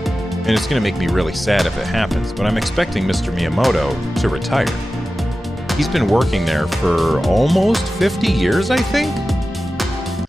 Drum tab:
CC |----------------|----------------|----------------|x---------------|
HH |xxxxxxxxxxxxxxxx|xxxxxx-xxxxxxxxx|xxxxxxxxxxxxxxxx|xxoxxxoxxxoxxxox|
CP |----x-------x---|----x-------x---|----x-------x---|----x-------x---|
T1 |----------------|----------------|------------oo--|----------------|
T2 |----------------|----------------|---------------o|----------------|
CG |----------------|----------------|----------------|-------o--o-----|
BD |o---o---o---o---|o---o---o---o---|o---o---o---o---|o---o---o---o---|

CC |----------------|
HH |xxoxxxoxxxoxxxox|
CP |----x-------x---|
T1 |----------------|
T2 |----------------|
CG |-----o-o-------o|
BD |o---o---o---o---|